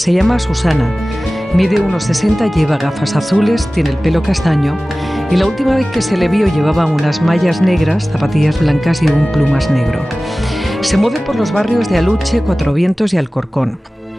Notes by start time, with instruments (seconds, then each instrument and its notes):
0.19 upright bass B1, nylon-string guitar A2, string quartet D#3 B3 A4, flugelhorn A4, kick, closed hi-hat, shaker
0.32 claves
0.45 nylon-string guitar B2, shaker
0.58 closed hi-hat, shaker
0.71 nylon-string guitar D#3, flugelhorn A4, finger snap, closed hi-hat, shaker
0.85 nylon-string guitar A2, shaker
0.98 nylon-string guitar A3, shaker
1.11 nylon-string guitar D#3, closed hi-hat, claves, shaker
1.23 nylon-string guitar A2, flugelhorn C#5, kick, closed hi-hat, shaker
1.50 upright bass D#2, nylon-string guitar B2, shaker
1.62 flugelhorn B4, closed hi-hat, shaker
1.75 upright bass F#1, nylon-string guitar D#3, flugelhorn A4, finger snap, closed hi-hat, shaker
1.88 nylon-string guitar A2, closed hi-hat, claves
2.02 upright bass B1, nylon-string guitar A3, shaker
2.15 nylon-string guitar D#3, closed hi-hat, shaker
2.27 nylon-string guitar G#2, string quartet C#3 E4, flugelhorn G#4, kick, closed hi-hat, shaker
2.54 nylon-string guitar B2, kick, shaker
2.67 closed hi-hat, claves, shaker
2.80 nylon-string guitar C#3, flugelhorn E4, finger snap, closed hi-hat, shaker
2.88 shaker
2.93 nylon-string guitar G#2
3.06 nylon-string guitar G#3, shaker
3.19 nylon-string guitar C#3, closed hi-hat, shaker
3.33 nylon-string guitar G#2, closed hi-hat, shaker
3.46 finger snap, claves
3.58 upright bass C#2, nylon-string guitar B2, kick, shaker
3.72 closed hi-hat, shaker
3.85 nylon-string guitar C#3, finger snap, closed hi-hat, shaker
3.98 nylon-string guitar G#2
4.05 closed hi-hat
4.11 nylon-string guitar G#3, shaker
4.24 nylon-string guitar C#3, closed hi-hat, claves, shaker
4.36 upright bass D#2, nylon-string guitar A#2, string quartet D4 G4, flugelhorn G4, kick, closed hi-hat, shaker
4.63 nylon-string guitar D3, shaker
4.78 closed hi-hat, shaker
4.89 nylon-string guitar D#3, flugelhorn G4, finger snap, closed hi-hat, shaker
5.02 nylon-string guitar A#2, claves, shaker
5.15 nylon-string guitar A#3, shaker
5.29 nylon-string guitar D#3, closed hi-hat, shaker
5.42 nylon-string guitar A#2, flugelhorn C5, kick, closed hi-hat
5.57 shaker
5.68 upright bass G2, nylon-string guitar D3, shaker
5.81 flugelhorn A#4, closed hi-hat, claves, shaker
5.85 closed hi-hat
5.87 closed hi-hat
5.90 closed hi-hat
5.92 nylon-string guitar D#3, closed hi-hat
5.94 upright bass A#1, flugelhorn A4, finger snap, closed hi-hat, shaker
6.07 nylon-string guitar A#2, closed hi-hat
6.20 upright bass D#2, nylon-string guitar A#3, shaker
6.23 shaker
6.27 shaker
6.29 shaker
6.32 nylon-string guitar D#3, closed hi-hat, shaker
6.35 shaker
6.39 closed hi-hat
6.46 nylon-string guitar G#2, string quartet F#3 B3 G#4, flugelhorn G#4, kick, closed hi-hat, shaker
6.53 closed hi-hat
6.60 claves
6.72 nylon-string guitar B2, kick, shaker
6.86 closed hi-hat, shaker
6.98 nylon-string guitar D#3, flugelhorn D#4, finger snap, closed hi-hat, shaker
7.11 nylon-string guitar G#2, shaker
7.25 nylon-string guitar G#3, shaker
7.30 shaker
7.34 nylon-string guitar D#3, closed hi-hat, shaker
7.39 shaker
7.50 nylon-string guitar G#2, closed hi-hat, shaker
7.64 finger snap
7.77 upright bass G#1, nylon-string guitar B2, kick, shaker
7.90 closed hi-hat, shaker
8.03 nylon-string guitar D#3, closed hi-hat, shaker
8.15 nylon-string guitar G#2, closed hi-hat, claves
8.29 nylon-string guitar G#3, shaker
8.41 nylon-string guitar D#3, closed hi-hat, shaker
8.54 upright bass B1, nylon-string guitar A2, string quartet D#3 A4, flugelhorn B4, vibraphone B4, kick, closed hi-hat, shaker
8.69 claves
8.81 nylon-string guitar B2, vibraphone B4, shaker
8.95 closed hi-hat, shaker
9.06 nylon-string guitar D#3, vibraphone B4, flugelhorn D#5, finger snap, closed hi-hat, shaker
9.20 nylon-string guitar A2, shaker
9.33 nylon-string guitar A3, vibraphone B4, shaker
9.46 nylon-string guitar D#4, closed hi-hat, claves, shaker
9.58 nylon-string guitar A2, flugelhorn D#5, vibraphone B5, kick, closed hi-hat, shaker
9.86 upright bass D#2, nylon-string guitar B2, vibraphone F#5, shaker
9.98 closed hi-hat, shaker
10.05 closed hi-hat
10.10 upright bass F#1, nylon-string guitar D#3, flugelhorn B4, vibraphone D#5, finger snap, closed hi-hat, shaker
10.19 closed hi-hat
10.25 nylon-string guitar A2, closed hi-hat, claves
10.36 upright bass B1, nylon-string guitar A3, flugelhorn B4, vibraphone B4
10.45 shaker
10.51 nylon-string guitar D#4, closed hi-hat
10.59 string quartet C#3, flugelhorn C#5, shaker
10.63 nylon-string guitar G#2, string quartet E4, vibraphone B4, kick, closed hi-hat, shaker
10.71 shaker
10.89 nylon-string guitar B2, vibraphone B4, kick, shaker
11.03 closed hi-hat, claves, shaker
11.14 nylon-string guitar C#3, flugelhorn B4, vibraphone B4, finger snap, closed hi-hat, shaker
11.30 nylon-string guitar G#2, shaker
11.34 shaker
11.38 flugelhorn A4, shaker
11.41 nylon-string guitar G#3, vibraphone B5, shaker
11.43 shaker
11.47 shaker
11.50 shaker
11.54 nylon-string guitar C#4, closed hi-hat, shaker
11.56 shaker
11.66 nylon-string guitar G#2, flugelhorn G#4, vibraphone F#5, closed hi-hat
11.70 shaker
11.81 finger snap, claves
11.94 upright bass C#2, nylon-string guitar B2, vibraphone E5, kick, shaker
12.08 closed hi-hat, shaker
12.19 nylon-string guitar C#3, vibraphone B4, finger snap, closed hi-hat, shaker
12.33 nylon-string guitar G#2, closed hi-hat
12.46 nylon-string guitar G#3, vibraphone B4, shaker
12.59 nylon-string guitar C#4, closed hi-hat, claves, shaker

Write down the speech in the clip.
Se llama Susana. Mide unos 60, lleva gafas azules, tiene el pelo castaño y la última vez que se le vio llevaba unas mallas negras, zapatillas blancas y un plumas negro. Se mueve por los barrios de Aluche, Cuatro Vientos y Alcorcón.